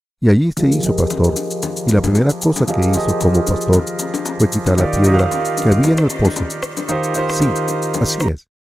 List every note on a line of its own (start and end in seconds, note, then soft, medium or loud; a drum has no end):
0.57 0.79 F3 medium
0.57 0.79 F4 medium
0.57 0.79 G4 medium
0.57 0.80 G#4 medium
0.57 0.80 A#4 medium
0.57 0.80 D#5 medium
0.57 low conga medium
0.57 shaker medium
0.72 shaker medium
0.83 1.68 F3 medium
0.83 1.68 F4 medium
0.83 1.69 G4 medium
0.83 1.69 G#4 medium
0.83 1.69 A#4 medium
0.83 1.70 D#5 medium
0.83 shaker medium
0.98 shaker soft
1.10 high bongo medium
1.10 low conga medium
1.10 shaker medium
1.24 shaker soft
1.36 low bongo soft
1.36 shaker medium
1.51 shaker soft
1.63 low bongo medium
1.63 low conga medium
1.63 shaker medium
1.77 shaker medium
1.89 high bongo soft
1.89 shaker medium
2.04 low bongo medium
2.04 shaker soft
2.15 high bongo medium
2.15 shaker medium
2.29 shaker medium
2.42 shaker medium
2.56 low bongo medium
2.56 shaker soft
2.67 2.89 F3 medium
2.67 2.89 F4 medium
2.67 2.90 G4 medium
2.67 2.90 G#4 medium
2.67 2.90 A#4 medium
2.67 2.91 D#5 medium
2.67 low conga medium
2.67 shaker medium
2.83 shaker medium
2.94 3.79 F3 medium
2.94 3.79 F4 medium
2.94 3.79 G4 medium
2.94 3.80 G#4 medium
2.94 3.80 A#4 medium
2.94 3.80 D#5 medium
2.94 shaker medium
3.09 shaker medium
3.21 high bongo medium
3.21 low conga medium
3.21 shaker medium
3.34 shaker soft
3.47 low bongo soft
3.47 shaker medium
3.61 shaker soft
3.73 low bongo medium
3.73 low conga medium
3.73 shaker medium
3.87 shaker medium
3.99 high bongo soft
3.99 shaker medium
4.14 low bongo medium
4.14 shaker soft
4.25 high bongo medium
4.25 shaker medium
4.40 shaker medium
4.52 shaker medium
4.66 low bongo medium
4.66 shaker soft
4.77 5.00 D#3 medium
4.77 5.00 D#4 medium
4.77 5.00 F4 medium
4.77 5.01 G4 medium
4.77 5.01 D5 medium
4.77 low conga medium
4.77 shaker medium
4.93 shaker medium
5.04 5.89 D#3 medium
5.04 5.89 D#4 medium
5.04 5.90 F4 medium
5.04 5.90 G4 medium
5.04 5.13 D#5 medium
5.04 shaker medium
5.13 5.94 F5 loud
5.19 cross-stick medium
5.19 shaker soft
5.31 high bongo medium
5.31 low conga medium
5.31 shaker medium
5.45 shaker medium
5.57 low bongo soft
5.57 shaker medium
5.72 shaker soft
5.84 low bongo medium
5.84 low conga medium
5.84 shaker medium
5.98 cross-stick loud
5.98 shaker medium
6.10 high bongo soft
6.10 shaker loud
6.25 low bongo medium
6.25 shaker medium
6.36 high bongo medium
6.36 shaker medium
6.50 shaker medium
6.63 cross-stick medium
6.63 shaker medium
6.77 low bongo medium
6.77 shaker soft
6.88 7.10 D#3 medium
6.88 7.11 D#4 medium
6.88 7.11 F4 medium
6.88 7.11 G4 medium
6.88 7.12 C5 medium
6.88 low conga medium
6.88 shaker medium
7.04 shaker medium
7.14 8.00 D#3 medium
7.14 8.00 D#4 medium
7.14 8.00 F4 medium
7.14 8.01 G4 medium
7.14 8.01 C5 loud
7.14 shaker medium
7.29 cross-stick medium
7.29 shaker medium
7.42 high bongo medium
7.42 low conga medium
7.42 shaker medium
7.56 shaker soft
7.68 low bongo soft
7.68 shaker medium
7.82 shaker soft
7.94 low bongo medium
7.94 low conga medium
7.94 shaker medium
8.08 shaker medium
8.20 8.28 A#5 medium
8.20 cross-stick medium
8.20 high bongo soft
8.20 shaker loud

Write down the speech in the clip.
y allí se hizo pastor. Y la primera cosa que hizo como pastor fue quitar la piedra que había en el pozo. Sí, así es.